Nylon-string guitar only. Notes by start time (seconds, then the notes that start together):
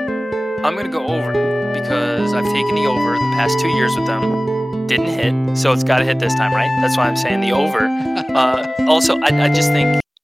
Already playing: C4
0.08 A3
0.32 A4
0.58 A3
0.82 C4
1.08 B2
1.35 G#4
1.62 G#3
1.90 D4
2.18 G#3
2.45 G#4
2.71 G#3
2.96 D4
3.21 C3
3.46 A4
3.73 A3
3.98 E4
4.22 A3
4.47 A4
4.73 A3
4.98 E4
5.23 C3
5.48 C5
5.73 C4
5.99 E4
6.26 C4
6.52 C5
6.77 C4
7.04 E4
7.30 G3
7.54 C5
7.80 C4
8.05 E4
8.29 C4
8.54 C5
8.79 C4
9.04 E4
9.29 D3
9.54 B4
9.81 B3